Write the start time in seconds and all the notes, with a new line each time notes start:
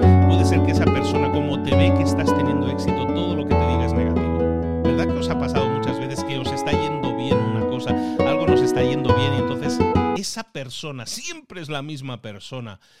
0.02 F#2 F#4
0.22 D4
0.39 A3
0.57 D4
0.76 A3
0.87 G#4
0.96 D4
1.14 A3 A4
1.34 D4
1.53 A3
1.72 F#2 C#5
1.88 D4
2.08 A3
2.27 D4 B4
2.46 A3
2.67 D4
2.88 A3 A4
3.09 D4
3.31 A3
3.51 E2 A4
3.73 E4
3.96 B3
4.16 E4 G#4
4.39 B3
4.62 E4
4.85 B3 E4
5.09 E4
5.33 B3
5.56 A2 A4
5.88 C#4 E4
6.17 C#4 E4
6.45 C#4 E4 G#4
6.73 C#4 E4 A4
7.03 C#4 E4
7.31 A2 B4
7.61 B3 D#4
7.89 B3 D#4
8.19 B3 D#4 C#5
8.47 B3 D#4 F#4
8.78 B3 D#4
9.09 G#2 B4
9.38 B3 E4
9.64 B3 E4
9.80 A4
9.95 B3 E4 G#4